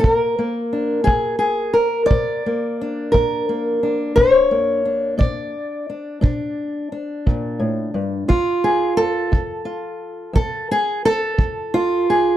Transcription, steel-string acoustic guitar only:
Already playing: A#3
0.00 A#2 A4
0.11 A#4
0.39 A#3
0.73 D4
1.04 A#2 G#4
1.39 G#4
1.74 A#4
2.06 D5
2.11 A#2
2.46 A#3
2.81 D4
3.12 A#2 A#4
3.49 A#3
3.83 D4
4.16 A#2 C#5
4.51 A#3
4.85 D4
5.18 A#2 D5
5.90 D4
6.21 A#2 D4
6.92 D4
7.26 A#2
7.59 A2
7.94 G2
8.28 F2 F4
8.64 G#4
8.97 A4
9.32 F2
9.65 F4
10.33 F2 A4
10.71 G#4
11.05 A4
11.38 F2
11.74 F4
12.10 G#4

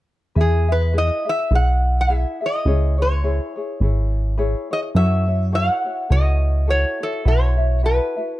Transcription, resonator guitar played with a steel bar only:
0.41 G#4
0.72 B4
0.98 D#5
1.29 E5
1.55 F#5
2.01 E5
2.46 D#5
3.02 C#5
4.73 D#5
4.96 E5
5.55 F#5
6.12 D#5
6.70 C#5
7.03 A4
7.28 C#5
7.86 B4

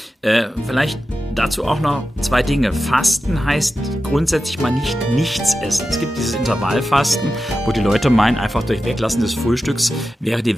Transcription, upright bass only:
0.56 A#1
1.09 F1
1.63 A#1
2.16 F1
2.70 D#2
2.97 G1
3.23 G#1
3.50 A#1
3.76 C2
4.30 F2
4.83 A#1
5.36 F1
5.89 D#2
6.43 A#1
6.96 A#1
7.49 F1
8.02 F1
8.56 A#1
9.09 D#2
9.62 A#1

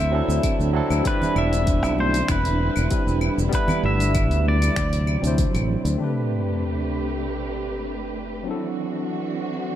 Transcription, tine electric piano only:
Already playing: F#3 C4 D4 E4 A4
0.11 F#3 C4 D4 E4 A4
0.73 F#3 C4 D4 E4 A4
1.02 G3 C4 D4
1.08 E4 D5
2.90 G3 C4 D4 E4 B4
3.49 G3 B3 D4
3.54 E4 B4
5.20 F#3 C4 D4
5.26 E4 C5
5.97 A3 C4 D4
6.02 G4 B4
8.43 F#3 C4 D4
8.49 E4 A4

